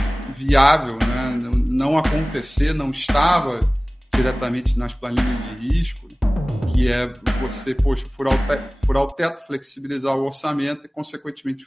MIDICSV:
0, 0, Header, 1, 2, 480
1, 0, Start_track
1, 0, Tempo, 521739
1, 443, Time_signature, 4, 2, 24, 8
1, 8389, End_track
2, 0, Start_track
2, 0, Title_t, "Drums"
2, 209, Note_on_c, 9, 46, 54
2, 301, Note_off_c, 9, 46, 0
2, 338, Note_on_c, 9, 42, 53
2, 430, Note_off_c, 9, 42, 0
2, 448, Note_on_c, 9, 36, 113
2, 449, Note_on_c, 9, 42, 84
2, 540, Note_off_c, 9, 36, 0
2, 541, Note_off_c, 9, 42, 0
2, 578, Note_on_c, 9, 42, 34
2, 670, Note_off_c, 9, 42, 0
2, 687, Note_on_c, 9, 42, 82
2, 779, Note_off_c, 9, 42, 0
2, 822, Note_on_c, 9, 42, 58
2, 914, Note_off_c, 9, 42, 0
2, 928, Note_on_c, 9, 36, 101
2, 932, Note_on_c, 9, 38, 110
2, 933, Note_on_c, 9, 39, 94
2, 933, Note_on_c, 9, 42, 86
2, 1020, Note_off_c, 9, 36, 0
2, 1024, Note_off_c, 9, 38, 0
2, 1025, Note_off_c, 9, 39, 0
2, 1025, Note_off_c, 9, 42, 0
2, 1170, Note_on_c, 9, 42, 77
2, 1262, Note_off_c, 9, 42, 0
2, 1294, Note_on_c, 9, 42, 56
2, 1386, Note_off_c, 9, 42, 0
2, 1406, Note_on_c, 9, 36, 115
2, 1407, Note_on_c, 9, 42, 76
2, 1498, Note_off_c, 9, 36, 0
2, 1499, Note_off_c, 9, 42, 0
2, 1529, Note_on_c, 9, 42, 35
2, 1621, Note_off_c, 9, 42, 0
2, 1647, Note_on_c, 9, 42, 77
2, 1739, Note_off_c, 9, 42, 0
2, 1774, Note_on_c, 9, 42, 53
2, 1866, Note_off_c, 9, 42, 0
2, 1885, Note_on_c, 9, 42, 81
2, 1886, Note_on_c, 9, 36, 105
2, 1888, Note_on_c, 9, 38, 97
2, 1888, Note_on_c, 9, 39, 82
2, 1977, Note_off_c, 9, 42, 0
2, 1978, Note_off_c, 9, 36, 0
2, 1980, Note_off_c, 9, 38, 0
2, 1980, Note_off_c, 9, 39, 0
2, 2126, Note_on_c, 9, 46, 61
2, 2218, Note_off_c, 9, 46, 0
2, 2255, Note_on_c, 9, 42, 46
2, 2347, Note_off_c, 9, 42, 0
2, 2365, Note_on_c, 9, 42, 84
2, 2366, Note_on_c, 9, 36, 106
2, 2457, Note_off_c, 9, 42, 0
2, 2458, Note_off_c, 9, 36, 0
2, 2491, Note_on_c, 9, 42, 36
2, 2583, Note_off_c, 9, 42, 0
2, 2603, Note_on_c, 9, 42, 79
2, 2695, Note_off_c, 9, 42, 0
2, 2734, Note_on_c, 9, 42, 57
2, 2826, Note_off_c, 9, 42, 0
2, 2845, Note_on_c, 9, 36, 110
2, 2846, Note_on_c, 9, 38, 119
2, 2846, Note_on_c, 9, 39, 89
2, 2846, Note_on_c, 9, 42, 86
2, 2937, Note_off_c, 9, 36, 0
2, 2938, Note_off_c, 9, 38, 0
2, 2938, Note_off_c, 9, 39, 0
2, 2938, Note_off_c, 9, 42, 0
2, 3086, Note_on_c, 9, 42, 76
2, 3178, Note_off_c, 9, 42, 0
2, 3211, Note_on_c, 9, 42, 57
2, 3303, Note_off_c, 9, 42, 0
2, 3325, Note_on_c, 9, 36, 116
2, 3327, Note_on_c, 9, 42, 80
2, 3417, Note_off_c, 9, 36, 0
2, 3419, Note_off_c, 9, 42, 0
2, 3451, Note_on_c, 9, 42, 35
2, 3543, Note_off_c, 9, 42, 0
2, 3568, Note_on_c, 9, 42, 71
2, 3660, Note_off_c, 9, 42, 0
2, 3694, Note_on_c, 9, 42, 52
2, 3786, Note_off_c, 9, 42, 0
2, 3805, Note_on_c, 9, 36, 108
2, 3806, Note_on_c, 9, 42, 81
2, 3808, Note_on_c, 9, 38, 97
2, 3808, Note_on_c, 9, 39, 79
2, 3897, Note_off_c, 9, 36, 0
2, 3898, Note_off_c, 9, 42, 0
2, 3900, Note_off_c, 9, 38, 0
2, 3900, Note_off_c, 9, 39, 0
2, 4045, Note_on_c, 9, 46, 62
2, 4137, Note_off_c, 9, 46, 0
2, 4172, Note_on_c, 9, 42, 54
2, 4264, Note_off_c, 9, 42, 0
2, 4283, Note_on_c, 9, 42, 79
2, 4284, Note_on_c, 9, 36, 102
2, 4375, Note_off_c, 9, 42, 0
2, 4376, Note_off_c, 9, 36, 0
2, 4412, Note_on_c, 9, 42, 31
2, 4504, Note_off_c, 9, 42, 0
2, 4518, Note_on_c, 9, 42, 73
2, 4610, Note_off_c, 9, 42, 0
2, 4653, Note_on_c, 9, 42, 61
2, 4745, Note_off_c, 9, 42, 0
2, 4763, Note_on_c, 9, 36, 112
2, 4764, Note_on_c, 9, 38, 111
2, 4765, Note_on_c, 9, 39, 89
2, 4765, Note_on_c, 9, 42, 92
2, 4855, Note_off_c, 9, 36, 0
2, 4856, Note_off_c, 9, 38, 0
2, 4857, Note_off_c, 9, 39, 0
2, 4857, Note_off_c, 9, 42, 0
2, 4896, Note_on_c, 9, 42, 31
2, 4988, Note_off_c, 9, 42, 0
2, 5004, Note_on_c, 9, 42, 79
2, 5096, Note_off_c, 9, 42, 0
2, 5130, Note_on_c, 9, 42, 55
2, 5222, Note_off_c, 9, 42, 0
2, 5243, Note_on_c, 9, 36, 110
2, 5244, Note_on_c, 9, 42, 80
2, 5335, Note_off_c, 9, 36, 0
2, 5336, Note_off_c, 9, 42, 0
2, 5369, Note_on_c, 9, 42, 35
2, 5461, Note_off_c, 9, 42, 0
2, 5483, Note_on_c, 9, 42, 74
2, 5575, Note_off_c, 9, 42, 0
2, 5612, Note_on_c, 9, 42, 52
2, 5704, Note_off_c, 9, 42, 0
2, 5723, Note_on_c, 9, 42, 76
2, 5724, Note_on_c, 9, 36, 97
2, 5724, Note_on_c, 9, 48, 58
2, 5815, Note_off_c, 9, 42, 0
2, 5816, Note_off_c, 9, 36, 0
2, 5816, Note_off_c, 9, 48, 0
2, 5853, Note_on_c, 9, 47, 63
2, 5855, Note_on_c, 9, 42, 39
2, 5945, Note_off_c, 9, 47, 0
2, 5947, Note_off_c, 9, 42, 0
2, 5965, Note_on_c, 9, 46, 58
2, 5966, Note_on_c, 9, 45, 82
2, 6057, Note_off_c, 9, 46, 0
2, 6058, Note_off_c, 9, 45, 0
2, 6094, Note_on_c, 9, 43, 90
2, 6095, Note_on_c, 9, 42, 51
2, 6186, Note_off_c, 9, 43, 0
2, 6187, Note_off_c, 9, 42, 0
2, 6204, Note_on_c, 9, 36, 104
2, 6204, Note_on_c, 9, 42, 83
2, 6296, Note_off_c, 9, 36, 0
2, 6296, Note_off_c, 9, 42, 0
2, 6334, Note_on_c, 9, 42, 34
2, 6426, Note_off_c, 9, 42, 0
2, 6444, Note_on_c, 9, 42, 70
2, 6536, Note_off_c, 9, 42, 0
2, 6577, Note_on_c, 9, 42, 58
2, 6669, Note_off_c, 9, 42, 0
2, 6686, Note_on_c, 9, 36, 107
2, 6691, Note_on_c, 9, 38, 115
2, 6691, Note_on_c, 9, 39, 92
2, 6691, Note_on_c, 9, 42, 82
2, 6778, Note_off_c, 9, 36, 0
2, 6783, Note_off_c, 9, 38, 0
2, 6783, Note_off_c, 9, 39, 0
2, 6783, Note_off_c, 9, 42, 0
2, 6927, Note_on_c, 9, 42, 76
2, 7019, Note_off_c, 9, 42, 0
2, 7053, Note_on_c, 9, 42, 62
2, 7145, Note_off_c, 9, 42, 0
2, 7165, Note_on_c, 9, 36, 125
2, 7166, Note_on_c, 9, 42, 80
2, 7257, Note_off_c, 9, 36, 0
2, 7258, Note_off_c, 9, 42, 0
2, 7290, Note_on_c, 9, 42, 33
2, 7382, Note_off_c, 9, 42, 0
2, 7406, Note_on_c, 9, 42, 74
2, 7498, Note_off_c, 9, 42, 0
2, 7533, Note_on_c, 9, 42, 48
2, 7625, Note_off_c, 9, 42, 0
2, 7643, Note_on_c, 9, 42, 81
2, 7645, Note_on_c, 9, 36, 116
2, 7645, Note_on_c, 9, 38, 98
2, 7646, Note_on_c, 9, 39, 72
2, 7735, Note_off_c, 9, 42, 0
2, 7737, Note_off_c, 9, 36, 0
2, 7737, Note_off_c, 9, 38, 0
2, 7738, Note_off_c, 9, 39, 0
2, 7883, Note_on_c, 9, 46, 58
2, 7975, Note_off_c, 9, 46, 0
2, 8015, Note_on_c, 9, 42, 56
2, 8107, Note_off_c, 9, 42, 0
2, 8124, Note_on_c, 9, 36, 100
2, 8124, Note_on_c, 9, 42, 83
2, 8216, Note_off_c, 9, 36, 0
2, 8216, Note_off_c, 9, 42, 0
2, 8254, Note_on_c, 9, 42, 36
2, 8346, Note_off_c, 9, 42, 0
2, 8389, End_track
0, 0, End_of_file